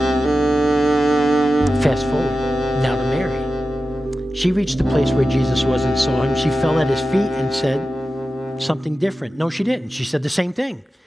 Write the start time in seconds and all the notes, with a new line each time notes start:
Already playing: C2 C3 G3 B3 C4 D4 E4 B4
0.25 D3
1.11 B3
1.15 D4
1.61 G1
1.69 C3
2.42 B4
3.15 A4
4.06 G4
4.68 C3
4.74 G3
4.79 C2 B3
4.84 C3 D4
4.92 E4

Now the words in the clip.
Fast forward now to Mary. She reached the place where Jesus was and saw him. She fell at his feet and said something different. No, she didn't. She said the same thing